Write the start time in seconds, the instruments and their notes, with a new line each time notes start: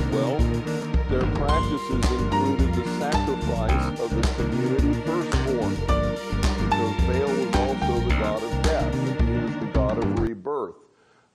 Already playing: string section D3 D#3 A#4, clean electric guitar D4
0.00 clean electric guitar A#3
0.11 fingered electric bass C3, clean electric guitar D#3 A#3 D4, open hi-hat
0.25 muted clean electric guitar stroke, closed hi-hat
0.39 fingered electric bass A#2, muted clean electric guitar stroke, kick, closed hi-hat
0.54 muted clean electric guitar stroke, closed hi-hat
0.65 clean electric guitar D#3 A#3 D4, open hi-hat
0.82 clean electric guitar D#3 A#3 D#4, closed hi-hat
0.93 muted clean electric guitar stroke, kick, high tom
1.09 fingered electric bass F1, clean electric guitar D#3 A#3 D4
1.21 fingered electric bass G1, clean electric guitar D#3 A#3 D4, mid tom
1.35 fingered electric bass F1, muted clean electric guitar stroke, floor tom
1.48 fingered electric bass G1, clean electric guitar F3 A#3 D4, string section G3 F4, grand piano C6, kick, splash
1.63 closed hi-hat
1.76 muted clean electric guitar stroke, open hi-hat
1.90 fingered electric bass G1, clean electric guitar F3 A#3 D4, closed hi-hat
2.03 muted clean electric guitar stroke, kick, snare, clap, closed hi-hat
2.18 fingered electric bass G1, clean electric guitar F3 A#3 D4, closed hi-hat
2.31 fingered electric bass G2, clean electric guitar F3 A#3 D4, grand piano A#5, open hi-hat
2.45 muted clean electric guitar stroke, closed hi-hat
2.58 fingered electric bass F2, muted clean electric guitar stroke, kick, closed hi-hat
2.73 muted clean electric guitar stroke, closed hi-hat
2.85 clean electric guitar F3 A#3 D4, open hi-hat
3.00 clean electric guitar F3 A#3 F4, closed hi-hat
3.12 fingered electric bass G2, grand piano A5, kick, snare, clap, closed hi-hat
3.27 clean electric guitar F3 A#3 D4, closed hi-hat
3.41 fingered electric bass D2, clean electric guitar F3 A#3 D4, open hi-hat
3.55 fingered electric bass A#1, muted clean electric guitar stroke, closed hi-hat
3.67 fingered electric bass C2, string section D#3 D4 A#4, clean electric guitar D#3 A#3 D4, grand piano G5, kick, closed hi-hat
3.82 closed hi-hat
3.96 muted clean electric guitar stroke, open hi-hat
4.10 fingered electric bass C2, clean electric guitar D#3 A#3 D4, closed hi-hat
4.24 kick, snare, clap, closed hi-hat
4.38 fingered electric bass C2, clean electric guitar D#3 A#3 D4, closed hi-hat
4.51 fingered electric bass C3, clean electric guitar D#3 A#3 D4, open hi-hat
4.65 muted clean electric guitar stroke, closed hi-hat
4.78 fingered electric bass A#2, muted clean electric guitar stroke, kick, closed hi-hat
4.93 muted clean electric guitar stroke, closed hi-hat
5.05 clean electric guitar D#3 A#3 D4, open hi-hat
5.21 clean electric guitar D#3 A#3 D#4, closed hi-hat
5.32 fingered electric bass C3, kick, snare, clap, closed hi-hat
5.47 clean electric guitar D#3 A#3 D4, closed hi-hat
5.59 clean electric guitar D#3 A#3 D4, open hi-hat
5.63 fingered electric bass G2
5.75 fingered electric bass F1, muted clean electric guitar stroke, closed hi-hat
5.87 fingered electric bass G1, clean electric guitar F3 A#3 D4, string section G3 F4, grand piano D5, kick, closed hi-hat
6.03 closed hi-hat
6.16 muted clean electric guitar stroke, open hi-hat
6.30 fingered electric bass G1, clean electric guitar F3 A#3 D4, closed hi-hat
6.44 kick, snare, clap, closed hi-hat
6.58 fingered electric bass G1, clean electric guitar F3 A#3 D4, closed hi-hat
6.71 fingered electric bass G2, clean electric guitar F3, grand piano A5, open hi-hat
6.86 muted clean electric guitar stroke, closed hi-hat
6.99 fingered electric bass F2, muted clean electric guitar stroke, kick, closed hi-hat
7.13 muted clean electric guitar stroke, closed hi-hat
7.27 clean electric guitar F3 A#3 D4, open hi-hat
7.42 clean electric guitar F3 A#3 F4, closed hi-hat
7.53 fingered electric bass G2, grand piano G5, kick, snare, clap, closed hi-hat
7.68 clean electric guitar F3 A#3 D4, closed hi-hat
7.82 fingered electric bass D2, grand piano G5, open hi-hat
7.96 fingered electric bass A#1, muted clean electric guitar stroke, closed hi-hat
8.09 fingered electric bass C2, string section D#3 D4, clean electric guitar D#3 A#3 D4, kick, closed hi-hat
8.24 closed hi-hat
8.37 muted clean electric guitar stroke, open hi-hat
8.51 fingered electric bass C2, clean electric guitar D#3 A#3 D4, closed hi-hat
8.64 kick, snare, clap, closed hi-hat
8.79 fingered electric bass C2, clean electric guitar D#3 A#3 D4, closed hi-hat
8.92 fingered electric bass C3, clean electric guitar D#3 A#3 D4, open hi-hat
9.06 muted clean electric guitar stroke, closed hi-hat
9.19 fingered electric bass A#2, kick, high tom
9.35 clean electric guitar D#3 A#3 D4, high tom
9.47 clean electric guitar D#3 A#3 D4, mid tom
9.61 muted clean electric guitar stroke, mid tom
9.74 fingered electric bass C3, muted clean electric guitar stroke, kick, mid tom
9.89 clean electric guitar D#3 A#3 D4, mid tom
10.02 fingered electric bass G2, clean electric guitar D#3 A#3 D4, floor tom
10.17 fingered electric bass F1, muted clean electric guitar stroke, floor tom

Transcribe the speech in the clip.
Well, their practices included the sacrifice of the community firstborn, because Baal was also the god of death and he was the god of rebirth.